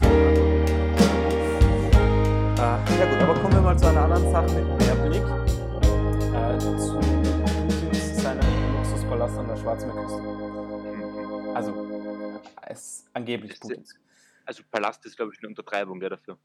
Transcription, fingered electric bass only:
0.03 1.57 D#2 loud
1.61 1.90 G1 medium
1.93 3.46 G#1 loud
3.51 3.80 D2 medium
3.83 4.75 D#2 medium
4.80 5.79 A#1 medium
5.83 6.97 G#1 medium
7.01 8.38 D#2 medium
8.41 12.37 G#1 medium

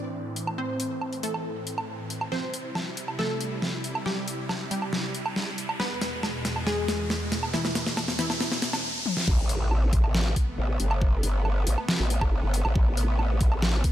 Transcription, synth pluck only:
0.00 0.50 D4 medium
0.00 0.50 D5 loud
0.58 1.15 C4 medium
0.58 1.15 C5 medium
1.23 2.23 A3 medium
1.23 2.23 A4 medium
2.32 2.70 C4 medium
2.32 2.70 C5 loud
3.19 3.97 A3 medium
3.19 3.97 A4 loud
4.06 4.63 G3 medium
4.06 4.63 G4 medium
4.71 5.71 G3 medium
4.71 5.71 G4 medium
5.80 6.18 B3 medium
5.80 6.18 B4 medium
6.67 7.45 G#3 medium
6.67 7.45 G#4 loud
7.54 8.10 E3 medium
7.54 8.10 E4 medium
8.19 8.84 E3 medium
8.19 8.84 E4 medium

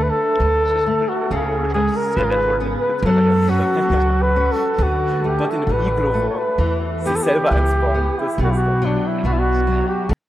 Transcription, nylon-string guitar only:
0.00 0.39 D3 medium
0.00 0.40 A3 medium
0.41 0.85 D3 medium
0.86 1.30 A3 soft
1.31 3.00 C#3 medium
1.74 2.16 G#3 soft
2.18 2.60 F4 medium
2.60 3.02 B3 medium
3.06 3.90 F#3 medium
3.47 3.90 C#4 medium
3.91 4.33 F#3 medium
4.36 4.78 C#4 medium
4.80 5.68 D3 medium
5.24 5.67 A3 soft
5.69 6.12 D3 medium
6.14 6.58 A3 soft
6.59 7.50 E3 medium
7.06 7.49 B3 soft
7.52 7.94 E3 medium
7.94 8.37 B3 soft
8.39 9.24 B2 medium
8.82 9.23 F#3 medium
9.25 9.66 B2 medium
9.67 10.09 F#3 soft

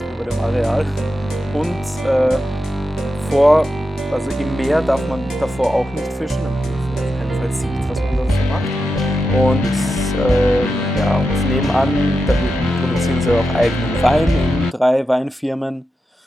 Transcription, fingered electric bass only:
0.00 0.27 F1 soft
0.30 2.26 G1 soft
2.31 4.27 G1 medium
4.30 6.26 C2 medium
6.30 8.26 C2 medium
8.30 8.55 G1 medium
8.63 8.89 G2 medium
8.96 9.22 G1 medium
9.29 9.55 G1 medium
9.63 9.89 C2 medium
9.96 10.22 G1 medium
10.29 10.55 G1 medium
10.63 10.88 G2 medium
10.96 11.22 G1 medium
11.29 11.55 G1 medium
11.63 11.88 C2 medium
11.96 12.21 G1 medium
12.28 12.54 F1 medium
12.62 12.88 F2 medium
12.95 13.21 F1 medium
13.28 13.54 F1 medium
13.61 13.87 A#1 medium
13.94 14.20 F1 medium
14.27 14.53 F1 medium
14.60 14.72 F2 medium

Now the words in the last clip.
über dem Areal. Und äh, vor, also im Meer darf man davor auch nicht fischen, damit man es auf keinen Fall sieht, was man da so macht. Und ähm, ja, und nebenan, da produzieren sie auch eigenen Wein in drei Weinfirmen.